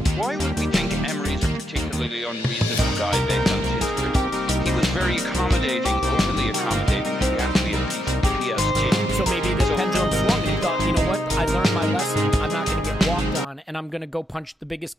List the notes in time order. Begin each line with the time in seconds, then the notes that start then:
Already playing: D#3
0.05 D#2 D#3 G3 A#3 G4, kick, closed hi-hat
0.23 closed hi-hat
0.40 D#2 A#3, closed hi-hat
0.57 D#2, closed hi-hat
0.74 D#1 D#3, snare, closed hi-hat
0.91 D#1 D#3, closed hi-hat
1.08 closed hi-hat
1.25 D#1 D#3, closed hi-hat
1.41 D#2 A#3, kick, closed hi-hat, reverse cymbal
1.60 closed hi-hat
1.76 D#2 A#3, kick, closed hi-hat
1.93 D#2, closed hi-hat
2.44 high tom
2.61 mid tom
2.78 C2 C3 G3 A#3 C4 D#4 A#4 D#5, kick, closed hi-hat, crash, sub drop
2.95 closed hi-hat
3.12 C2 G4 A#4 A#5, closed hi-hat
3.29 C2 G3 C4 D#4 C5, closed hi-hat
3.46 G1 C4, snare, closed hi-hat
3.64 C2 C4, closed hi-hat
3.81 A#3 C4 D#4 G#4 A#4 G#5, kick, closed hi-hat
3.97 C2 C4, closed hi-hat
4.15 C2 G4 G5, kick, closed hi-hat
4.32 G3 C4 D#4 A#4, closed hi-hat
4.49 C2 D#4 G4 D#5, closed hi-hat
4.66 C2 G3 C4 D#4 C5, closed hi-hat
4.83 C2 C4, snare, closed hi-hat
5.00 C2 G3 C4 D#4 A#4, closed hi-hat
5.18 closed hi-hat
5.34 C2 C4, closed hi-hat
5.51 A#1 G3 C4 D#4 A#4 C5, kick, closed hi-hat
5.69 closed hi-hat
5.85 C2 G4 G5, closed hi-hat
6.02 C2 G3 C4 D#4 C5, closed hi-hat
6.19 G1 C4, snare, closed hi-hat
6.36 G1 C4, closed hi-hat
6.54 G3 C4 D#4 F4 A#4 F5, closed hi-hat
6.70 G1 C4, closed hi-hat
6.88 C2 D#4 G4 D#5, kick, closed hi-hat
7.05 G3 C4 D#4 A#4, closed hi-hat
7.21 C2 C4 G4 C5, kick, closed hi-hat
7.39 C2 G3 C4 D#4 C5, closed hi-hat
7.55 C2 C4, snare, closed hi-hat
7.73 C2 G3 C4 D#4 A#4, closed hi-hat
7.90 closed hi-hat
8.07 C2 C4, closed hi-hat
8.23 G#1 G3 G#3 C4 D#4 G4 G#4 G5, kick, closed hi-hat
8.41 closed hi-hat
8.58 G#1 D#4 C5 C6, closed hi-hat
8.75 G#1 G3 C4 D#4 A#4, closed hi-hat
8.92 G#2 G#3, snare, closed hi-hat
9.09 G#1 G#3, closed hi-hat
9.26 C4 D#4 G4 G#4 A#4 A#5, kick, closed hi-hat
9.43 G#1 G#3, closed hi-hat
9.60 G#1 D#4 G#4 G#5, kick, closed hi-hat
9.77 G3 C4 D#4 G#4, closed hi-hat
9.94 G#1 D#4 D#5 D#6, closed hi-hat
10.11 G#1 G3 C4 D#4 A#4, closed hi-hat
10.28 G#1 G#3, snare, closed hi-hat
10.45 G#1 G#3 C4 D#4 G4 G#4, closed hi-hat
10.62 C5 C6, closed hi-hat
10.79 G#1 G#3, closed hi-hat
10.96 D#1 G3 G#3 C4 D#4 G#4 D#5, kick, closed hi-hat
11.14 closed hi-hat
11.30 G#1 D#4 A#4 A#5, closed hi-hat
11.47 G#1 G3 C4 D#4 A#4, closed hi-hat
11.65 G#2 G#3, snare, closed hi-hat
11.82 G#2 G#3, closed hi-hat
11.99 G#3 C4 D#4 G#4 G#5, closed hi-hat
12.16 G#2 G#3, closed hi-hat
12.33 G#1 D#4, kick, closed hi-hat
12.50 G3 C4 D#4 G#4, closed hi-hat
12.66 G#1 D#4, kick, closed hi-hat
12.84 G#1 G#3 C4 D#4 G#4, closed hi-hat
13.01 G#1 G#3, snare, closed hi-hat
13.18 G#1 G#3, closed hi-hat
13.35 G3 C4 D#4 A#4, closed hi-hat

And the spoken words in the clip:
Why would we think Emery's a particularly unreasonable guy based on his history? He was very accommodating, overly accommodating, because he had to be at PC, PSG. So maybe the So- pendulum swung and he thought, you know what? I learned my lesson. I'm not going to get walked on and I'm going to go punch the biggest